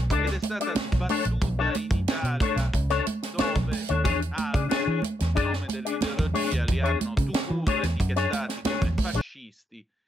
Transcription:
Already playing: B1
0.10 C#2 D4 A4 D5, kick, closed hi-hat
0.27 snare, closed hi-hat
0.42 muted clean electric guitar stroke, closed hi-hat, muted conga, high conga
0.60 D4 A4 D5, closed hi-hat
0.75 muted fingered electric bass stroke, snare, closed hi-hat, high conga
0.92 B1, muted clean electric guitar stroke, kick, snare, closed hi-hat, low conga
1.09 D4 A4 C#5, open hi-hat, high conga
1.25 A#1, muted clean electric guitar stroke, closed hi-hat
1.42 B1, muted clean electric guitar stroke, kick, closed hi-hat, muted conga, low conga
1.59 D4 A4 C#5
1.75 muted clean electric guitar stroke, closed hi-hat, muted conga, high conga
1.91 F#2, muted clean electric guitar stroke, kick, closed hi-hat
2.07 muted fingered electric bass stroke, muted clean electric guitar stroke, snare, closed hi-hat, muted conga
2.23 B2, muted clean electric guitar stroke, closed hi-hat
2.40 D4 A4 C#5, kick, closed hi-hat, high conga
2.56 B1, muted clean electric guitar stroke, snare, closed hi-hat
2.73 C#2, muted clean electric guitar stroke, kick, closed hi-hat
2.90 D4 A4 C#5, snare, closed hi-hat
3.06 muted clean electric guitar stroke, closed hi-hat, muted conga, high conga
3.23 muted clean electric guitar stroke, snare, closed hi-hat
3.38 D4 A4 C#5, muted fingered electric bass stroke, snare, closed hi-hat, muted conga, high conga
3.55 B1, kick, snare, closed hi-hat, low conga
3.71 muted clean electric guitar stroke, open hi-hat, muted conga, high conga
3.89 D#2 D4 A4 C#5, closed hi-hat
4.04 E2 D4 G#4 C#5, kick, closed hi-hat, muted conga, low conga
4.20 muted clean electric guitar stroke, closed hi-hat
4.36 muted clean electric guitar stroke, closed hi-hat, high conga
4.53 C#3 D4 G#4 D5, kick, closed hi-hat
4.69 D4 G#4 C#5, muted fingered electric bass stroke, snare, closed hi-hat, muted conga
4.87 E3
5.02 muted clean electric guitar stroke, closed hi-hat, muted conga, high conga
5.19 E2, muted clean electric guitar stroke, snare, closed hi-hat
5.35 F#2 D4 G#4 D5, kick, closed hi-hat, muted conga
5.53 snare
5.68 muted clean electric guitar stroke, closed hi-hat, muted conga, high conga
5.85 D4 G#4 D5, closed hi-hat
6.01 muted clean electric guitar stroke, muted fingered electric bass stroke, snare, closed hi-hat, muted conga, high conga
6.17 E2, muted clean electric guitar stroke, kick, snare, closed hi-hat, low conga
6.33 D4 G#4 C#5, open hi-hat, high conga
6.51 D#2, muted clean electric guitar stroke, closed hi-hat
6.67 E2, muted clean electric guitar stroke, kick, closed hi-hat, low conga
6.83 D4 G#4 C#5, closed hi-hat
6.99 muted clean electric guitar stroke, closed hi-hat, muted conga, high conga
7.16 C#3, muted clean electric guitar stroke, kick, closed hi-hat
7.33 muted clean electric guitar stroke, muted fingered electric bass stroke, snare, closed hi-hat, muted conga
7.50 E3, muted clean electric guitar stroke
7.67 D4 G#4 C#5, kick, closed hi-hat, muted conga, high conga
7.83 E2, muted clean electric guitar stroke, snare, closed hi-hat
8.00 F#2, muted clean electric guitar stroke, kick, closed hi-hat, muted conga
8.16 D4 G#4 C#5, snare, closed hi-hat
8.32 muted clean electric guitar stroke, closed hi-hat, muted conga, high conga
8.48 muted clean electric guitar stroke, snare, closed hi-hat
8.65 D4 G#4 C#5, muted fingered electric bass stroke, snare, closed hi-hat, muted conga, high conga
8.81 E2, kick, snare, closed hi-hat, low conga
8.98 muted clean electric guitar stroke, kick, open hi-hat, high conga
9.13 A#1 D4 G#4 C#5, closed hi-hat

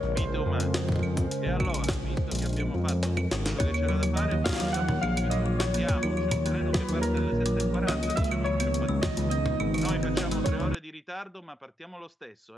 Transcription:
Already playing: C#3 G#3 C#4 A#4 C#5
0.03 A#1
0.16 C5, kick, closed hi-hat
0.46 F2
0.60 closed hi-hat
0.74 snare, closed hi-hat
0.89 kick
0.92 kick
0.96 kick
0.99 kick, claves
1.17 kick, closed hi-hat
1.31 closed hi-hat
1.46 A#1
1.60 kick, claves
1.65 claves
1.70 claves
1.74 closed hi-hat, claves
1.79 claves
1.84 closed hi-hat, claves
1.89 kick, snare
1.93 closed hi-hat
2.03 A#1
2.17 kick
2.31 A#1, closed hi-hat
2.35 closed hi-hat
2.39 closed hi-hat
2.42 closed hi-hat
2.46 closed hi-hat
2.49 closed hi-hat
2.53 closed hi-hat
2.56 closed hi-hat, claves
2.74 F2
2.88 closed hi-hat
3.03 snare, closed hi-hat
3.17 high tom, claves
3.31 G#1, snare
3.46 snare, closed hi-hat
3.58 D#2 D#3 A#3 C#5, kick, closed hi-hat
3.74 claves
3.88 F#3, claves
4.03 F3, closed hi-hat, claves
4.12 C#5 D#5
4.17 D#3, closed hi-hat
4.30 D#2 A#3 F4
4.44 F5, kick, snare, mid tom
4.49 snare
4.53 snare
4.56 F#3, snare
4.60 D#2, snare, closed hi-hat
4.64 snare
4.67 snare
4.71 F3 F#5, snare, closed hi-hat
4.88 D#3, mid tom
5.01 A#1 A#3 F5, claves
5.17 closed hi-hat, claves
5.30 F#3 D#5, closed hi-hat
5.46 F3
5.58 D#3 C#5, snare
5.74 A#3, closed hi-hat
5.87 C#5, kick, closed hi-hat
6.03 D#2 F#3, claves
6.17 F3, claves
6.31 D#3, closed hi-hat, mid tom, claves
6.46 A#3, closed hi-hat
6.60 D#2
6.73 F#3 B4, kick, snare, mid tom
6.89 D#2 F3, closed hi-hat
7.01 D#3 A#4, closed hi-hat
7.17 A#3
7.31 A#1
7.46 F#3, closed hi-hat
7.60 F3, closed hi-hat
7.74 D#3
7.87 C#2 A#3 D#5, snare, mid tom
8.03 closed hi-hat, claves
8.10 closed hi-hat
8.16 C#2 C#3 G#3 E5, kick, closed hi-hat
8.24 closed hi-hat
8.31 E3, claves
8.44 D#3 C#5, claves
8.57 B3 D#4, closed hi-hat, claves
8.74 closed hi-hat
8.88 C#2 G#3
9.01 E3 D#5, kick, snare, mid tom
9.17 C#2 D#3, closed hi-hat
9.24 B4
9.30 B3 D#5, closed hi-hat
9.46 mid tom
9.60 G#1 G#3, claves
9.74 E3, closed hi-hat, claves
9.78 closed hi-hat, claves
9.81 closed hi-hat, claves
9.85 closed hi-hat, claves
9.89 D#3, closed hi-hat
10.03 B3
10.17 snare
10.31 G#3, closed hi-hat
10.44 E3 C#5, kick, closed hi-hat
10.60 C#2 D#3

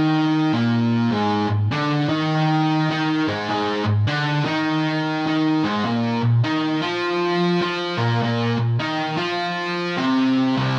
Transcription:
Already playing: D#3 D#4
0.53 A#2 A#3
1.11 G#2 G#3
1.48 G#2
1.71 D3 D4
2.09 D#3 D#4
2.90 D#3 D#4
3.28 G#2 G#3
3.50 G#2 G#3
3.85 G#2
4.07 D3 D4
4.44 D#3 D#4
5.27 D#3 D#4
5.63 G#2 G#3
5.85 A#2 A#3
6.22 A#2
6.44 D#3 D#4
6.81 F3 F4
7.61 F3 F4
7.97 A#2 A#3
8.22 A#2 A#3
8.58 A#2
8.79 D#3 D#4
9.17 F3 F4
9.97 C3 C4
10.56 C2 C3

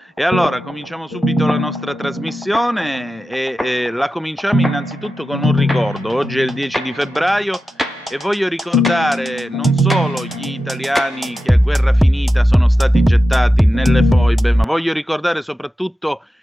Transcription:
0.17 closed hi-hat
0.31 C#3 F3 A#3, closed hi-hat
0.44 clap, closed hi-hat
0.70 closed hi-hat
0.84 closed hi-hat
0.96 closed hi-hat
1.22 C#3 F3 A#3, closed hi-hat
1.36 C#3 F3 A#3, closed hi-hat
1.49 clap, closed hi-hat
1.75 closed hi-hat
1.89 closed hi-hat
2.02 closed hi-hat
2.28 closed hi-hat
2.42 closed hi-hat
2.54 clap, closed hi-hat
2.80 closed hi-hat
2.94 closed hi-hat
3.07 closed hi-hat
3.33 closed hi-hat
3.47 closed hi-hat
3.59 clap, closed hi-hat
3.86 closed hi-hat
4.00 closed hi-hat
4.12 closed hi-hat
4.38 closed hi-hat
4.52 C#3 F3 A#3, closed hi-hat
4.65 clap, closed hi-hat
4.91 closed hi-hat
5.05 closed hi-hat
5.17 closed hi-hat
5.44 C#3 F3 A#3, closed hi-hat
5.57 C#3 F3 A#3, closed hi-hat
5.70 clap, closed hi-hat
5.96 closed hi-hat
6.10 closed hi-hat
6.22 closed hi-hat
6.49 closed hi-hat
6.63 closed hi-hat
6.75 clap, closed hi-hat
7.01 closed hi-hat
7.15 closed hi-hat
7.28 closed hi-hat
7.54 closed hi-hat
7.68 closed hi-hat
7.80 clap, closed hi-hat
8.07 closed hi-hat
8.21 closed hi-hat
8.33 closed hi-hat
8.59 closed hi-hat
8.73 C#3 F3 A#3, closed hi-hat
8.86 clap, closed hi-hat
9.12 closed hi-hat
9.26 closed hi-hat
9.38 closed hi-hat
9.64 C#3 F3 A#3, closed hi-hat
9.78 C#3 F3 A#3, closed hi-hat
9.91 clap, closed hi-hat
10.17 closed hi-hat
10.31 closed hi-hat
10.43 closed hi-hat
10.70 closed hi-hat
10.84 closed hi-hat
10.96 clap, closed hi-hat
11.22 closed hi-hat
11.37 closed hi-hat
11.49 A#1, kick
11.75 closed hi-hat
12.01 kick
12.28 closed hi-hat
12.54 kick
12.80 closed hi-hat
12.94 C#3 F3 A#3
13.07 kick
13.33 closed hi-hat
13.59 kick
13.86 C#3 F3 A#3, closed hi-hat
14.00 C#3 F3 A#3
14.12 kick
14.38 closed hi-hat

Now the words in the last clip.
E allora cominciamo subito la nostra trasmissione e, e la cominciamo innanzitutto con un ricordo. Oggi è il 10 di febbraio e voglio ricordare non solo gli italiani che a guerra finita sono stati gettati nelle foibe, ma voglio ricordare soprattutto